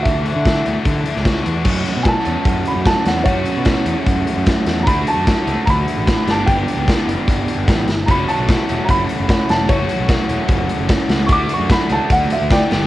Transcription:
<<
  \new Staff \with { instrumentName = "Upright piano" } { \time 4/4 \key fis \phrygian \tempo 4 = 149 e''2.~ e''8 r8 | r4 <gis'' a''>4. b''8 a''8 fis''8 | <cis'' fis''>2 r2 | <bes'' b''>8 a''4. <bes'' b''>4. a''8 |
g''4 r2. | <bes'' b''>8 a''4. <bes'' b''>4. a''8 | cis''4 r2. | <cis''' d'''>8 cis'''8 b''8 a''8 fis''8 e''8 <d'' g''>4 | }
  \new Staff \with { instrumentName = "Distorted electric guitar" } { \time 4/4 \key fis \phrygian <e d' fis'>8 fis'8 d'8 a8 e8 d'8 fis'8 d'8 | <a cis' fis'>1 | <a cis' fis'>1 | <a d' fis'>2.~ <a d' fis'>8 <b d' g'>8~ |
<b d' g'>2.~ <b d' g'>8 r8 | <a cis' fis'>1 | <a cis' fis'>1 | <a d' fis'>2.~ <a d' fis'>8 <b d' g'>8 | }
  \new Staff \with { instrumentName = "Overdriven electric guitar" } { \time 4/4 \key fis \phrygian r1 | <fis, cis fis a cis' fis'>4. <fis, cis fis a cis' fis'>2~ <fis, cis fis a cis' fis'>8 | <fis, cis fis a cis' fis'>4. <fis, cis fis a cis' fis'>2~ <fis, cis fis a cis' fis'>8 | <d a d' fis'>4. <d a d' fis'>2 <g, d g b d' g'>8~ |
<g, d g b d' g'>4 <g, d g b d' g'>2~ <g, d g b d' g'>8 r8 | <fis, cis fis a cis' fis'>4. <fis, cis fis a cis' fis'>2~ <fis, cis fis a cis' fis'>8 | <fis, cis fis a cis' fis'>4. <fis, cis fis a cis' fis'>2~ <fis, cis fis a cis' fis'>8 | <d a d' fis'>4. <d a d' fis'>2 <g, d g b d' g'>8 | }
  \new Staff \with { instrumentName = "Picked electric bass" } { \clef bass \time 4/4 \key fis \phrygian d,8. d8. d,16 r16 d8 r16 cis,8. e,8 | fis,8 r16 b,8 r16 e,16 r16 fis,8 r16 fis,8 r16 e,8 | fis,8 r16 b,8 r16 e,16 r16 fis,8 r16 fis,8 r16 e,8 | d,8 r16 fis,8 r16 cis,16 r16 d,8 r16 a,,8 r16 g,,8 |
g,,8 r16 cis,8 r16 fis,,16 r16 g,,8 r16 g,,16 a,,8 g,,8 | fis,,8 r16 b,,8 r16 e,,16 r16 fis,,8 r16 fis,,8 r16 e,,8 | fis,,8 r16 b,,8 r16 e,,16 r16 fis,,8 r16 fis,,8 r16 cis,8 | d,8 r16 fis,8 r16 cis,16 r16 d,8 r16 d,8 r16 g,,8 | }
  \new DrumStaff \with { instrumentName = "Drums" } \drummode { \time 4/4 <hh bd>8 hh8 <hh bd sn>8 hh8 <hh bd>8 hh16 sn16 <hh bd sn>16 sn16 hh8 | <cymc bd>8 hh8 <hh bd sn>8 hh8 <hh bd>8 hh8 <hh bd sn>8 <hh sn>16 sn16 | <hh bd>8 hh8 <hh bd sn>8 hh8 <hh bd>8 hh8 <hh bd sn>8 <hh sn>8 | <hh bd>8 hh8 <hh bd sn>8 hh8 <hh bd>8 hh8 <hh bd sn>8 <hh sn>8 |
<hh bd>8 hh8 <hh bd sn>8 hh8 <hh bd>8 hh8 <hh bd sn>8 <hh sn>8 | <hh bd>8 hh8 <hh bd sn>8 hh8 <hh bd>8 hh8 <hh bd sn>8 <hh sn>8 | <hh bd>8 hh8 <hh bd sn>8 hh8 <hh bd>8 hh8 <hh bd sn>8 <hh sn>16 sn16 | <hh bd>8 hh8 <hh bd sn>8 hh8 <hh bd>8 hh8 <hh bd sn>8 <hh sn>8 | }
>>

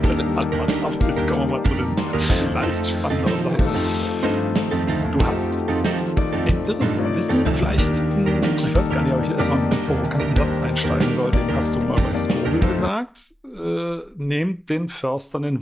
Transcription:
<<
  \new Staff \with { instrumentName = "Clean electric guitar" } { \time 4/4 \key ees \lydian \tempo 4 = 93 <d' g' bes'>8 r16 <d' g' bes'>16 <d' g' bes'>16 r8 <d' g' bes'>16 r8 <d' g' bes'>16 r8 <d' g' bes'>16 <c' ees' a'>16 r16 | <c' ees' a'>8 r16 <c' ees' a'>16 <c' ees' a'>16 r8 <c' ees' a'>16 r8 <c' ees' a'>16 r8 <c' ees' a'>16 <c' ees' a'>16 r16 | <c' ees' a'>8 r16 <c' ees' a'>16 <c' ees' a'>16 r8 <c' ees' a'>16 r8 <c' ees' a'>16 r8 <c' ees' a'>16 <c' ees' a'>16 r16 | <d' g' bes'>8 r16 <d' g' bes'>16 <d' g' bes'>16 r8 <d' g' bes'>16 r8 <d' g' bes'>16 r16 <d' g' bes'>16 r8 <d' g' bes'>16 |
<d' g' bes'>8 r16 <d' g' bes'>16 <d' g' bes'>16 r8 <d' g' bes'>16 r8 <d' g' bes'>16 r8 <d' g' bes'>16 <c' ees' a'>16 r16 | }
  \new Staff \with { instrumentName = "Grand piano" } { \time 4/4 \key ees \lydian << { ees4. r4 r16 bes''16 c'''16 ees'''8 r16 | r1 | r1 | ees4. r2 r8 |
ees4. r2 r8 | } \\ { <bes ees' g' a'>4 r8 <bes ees' g' f''>4 r4 <a ees' f' c''>8~ | <a ees' f' c''>4 r8 <a ees' f' g' a'>8. r16 <a ees' f' c''>4 r8 | <a ees' f' ges' g'>4 r8 <a ees' f' d''>4 r16 <a ees' f' des'' d''>4 r16 | <bes ees' g' d''>4 r8 <bes ees' g' a'>8. r16 <bes ees' g' d''>4 r8 |
<bes ees' g' c''>4 r8 <bes ees' g' d''>4 r16 <bes ees' g' d''>8. <g a ees' f' c''>8 | } >> }
  \new Staff \with { instrumentName = "Analog synth pad" } { \time 4/4 \key ees \lydian << { <g bes g' d''>2.~ <g bes g' d''>8 <f a c' f'>8~ | <f a c' f'>1~ | <f a c' f'>1 | <g bes g' d''>1~ |
<g bes g' d''>2.~ <g bes g' d''>8 <f a c' f'>8 | } \\ { ees1~ | ees1~ | ees1~ | ees1~ |
ees1 | } >> }
  \new Staff \with { instrumentName = "Grand piano" } { \clef bass \time 4/4 \key ees \lydian ees,8. ees,16 ees8 r16 ees,8 r16 f,8 r16 ees,16 f,16 ees,16 | f,8. f,16 f8 r16 f,8 r16 g,8 r16 f,16 d,16 ees,16 | f,8. f,16 f8 r16 f,8 r16 g,8 r16 f,16 c,16 d,16 | ees,8. ees,16 ees8 r16 ees,8 r16 f,8 r16 ees,16 c,16 d,16 |
ees,8. ees,16 ees8 r16 ees,8 r16 f,8 r16 ees,16 f,16 ees,16 | }
  \new DrumStaff \with { instrumentName = "Drums" } \drummode { \time 4/4 <hh bd>8 hh8 <hh sn>8 <hh bd>8 hh8 <hh bd>8 <hh sn>8 <hh bd>8 | hh8 hh8 <hh sn>8 <hh bd>8 hh8 hh8 <hh sn>8 hh8 | <hh bd>8 hh8 <hh sn>8 <hh bd>8 <bd tommh>8 toml8 r8 tomfh16 tomfh16 | <hh bd>8 hh8 <hh sn>8 <hh bd>8 hh8 hh8 <hh sn>8 hh8 |
<hh bd>8 hh8 <hh sn>8 <hh bd>8 hh8 <hh bd>8 <hh sn>8 <hh bd>8 | }
>>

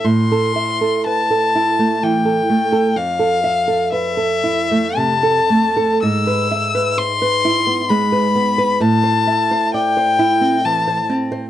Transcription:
<<
  \new Staff \with { instrumentName = "Violin" } { \time 3/4 \key a \minor \tempo 4 = 64 c'''4 a''4 g''4 | f''4 e''4 a''4 | e'''4 c'''4 b''4 | a''4 g''4 a''8 r8 | }
  \new Staff \with { instrumentName = "Nylon-string guitar" } { \time 3/4 \key a \minor a,16 a'16 e''16 a'16 b'16 a'16 e'16 a16 e16 a'16 a16 a'16 | f,16 a'16 e''16 a'16 b'16 a'16 e'16 a16 c16 a'16 a16 a'16 | gis,16 b'16 e''16 b'16 c''16 b'16 e'16 b16 gis16 b'16 b16 b'16 | a,16 c''16 e''16 c''16 d''16 c''16 e'16 c'16 e16 c''16 c'16 c''16 | }
>>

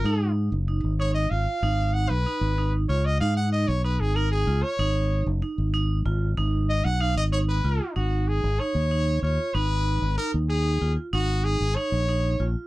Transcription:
<<
  \new Staff \with { instrumentName = "Trumpet" } { \time 5/8 \key gis \dorian \tempo 4 = 95 ais'8 r4 cis''16 dis''16 eis''8~ | eis''8 fis''16 b'4 r16 cis''16 dis''16 | eis''16 fis''16 dis''16 cis''16 b'16 gis'16 ais'16 gis'8 cis''16~ | cis''8. r4. r16 |
r8 dis''16 fis''16 eis''16 dis''16 cis''16 b'8. | fis'8 gis'8 cis''4 cis''8 | b'4 ais'8 gis'8. r16 | fis'8 gis'8 cis''4 r8 | }
  \new Staff \with { instrumentName = "Vibraphone" } { \time 5/8 \key gis \dorian dis'4 dis'8 dis'8 eis'8 | dis'4 dis'8 dis'8 eis'8 | dis'4 dis'8 dis'8 eis'8 | dis'4 dis'8 dis'8 eis'8 |
dis'4 dis'8 dis'8 eis'8 | dis'4 dis'8 dis'8 eis'8 | dis'4 dis'8 dis'8 eis'8 | dis'4 dis'8 dis'8 eis'8 | }
  \new Staff \with { instrumentName = "Fingered electric bass" } { \clef bass \time 5/8 \key gis \dorian gis,8. fis,,8 gis,,8. gis,,16 r16 | gis,,8. b,,16 r16 gis,,8. cis,8 | gis,8. b,,8 gis,,8. cis,16 r16 | gis,,8. fis,,16 r16 gis,,8. gis,,8 |
gis,,8. b,,8 gis,,8. cis,16 r16 | gis,,8. gis,,16 r16 dis,8. dis,16 r16 | gis,,8. gis,,16 r16 dis,8. dis,16 r16 | gis,,8. gis,,16 r16 ais,,8. ais,,16 r16 | }
>>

